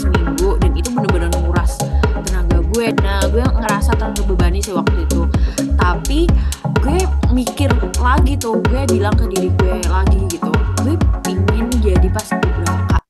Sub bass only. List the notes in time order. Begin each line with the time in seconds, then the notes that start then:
0.03 C#2
0.38 G#1
0.74 C#2
1.21 C#2
1.56 C#2
1.92 C#2
2.27 G#1
2.63 C#2
3.10 C#2
3.45 C#2
3.81 C#2
4.16 G#1
4.52 C#2
4.99 C#2
5.34 C#2
5.70 C#2
6.05 G#1
6.41 C#2
6.88 C#2
7.23 F#2
7.59 F#2
7.94 C#2
8.30 F#2
8.77 F#2
9.12 F#2
9.48 F#2
9.83 C#2
10.19 F#2
10.66 F#2
11.01 F#2
11.37 F#2
11.72 C#2
12.08 F#2
12.55 F#2
12.90 F#2